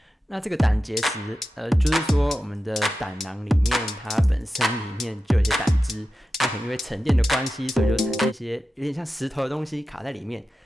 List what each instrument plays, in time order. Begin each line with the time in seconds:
0.60 kick
0.97 closed hi-hat
1.05 clap
1.42 closed hi-hat
1.72 kick
1.87 closed hi-hat
1.94 clap
2.09 kick, closed hi-hat
2.31 closed hi-hat
2.76 closed hi-hat
2.84 clap
3.21 closed hi-hat
3.51 kick
3.66 closed hi-hat
3.73 clap
3.88 closed hi-hat
4.10 closed hi-hat
4.18 kick
4.55 closed hi-hat
4.63 clap
5.00 closed hi-hat
5.30 kick
5.45 closed hi-hat
5.52 clap
5.67 kick, closed hi-hat
5.90 closed hi-hat
6.34 closed hi-hat
6.42 clap
6.79 closed hi-hat
7.09 kick
7.24 closed hi-hat
7.31 clap
7.46 closed hi-hat
7.69 closed hi-hat
7.77 synth stab A3 E4 G4 C5, kick
7.99 synth stab A3 E4 G4 C5, open hi-hat
8.13 closed hi-hat
8.21 synth stab A3 E4 G4 C5, clap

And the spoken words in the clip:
那这个胆结石，呃，就是说我们的胆囊里面，它本身里面就有一些胆汁，那可能因为沉淀的关系，所以就产生一些有点像石头的东西卡在里面。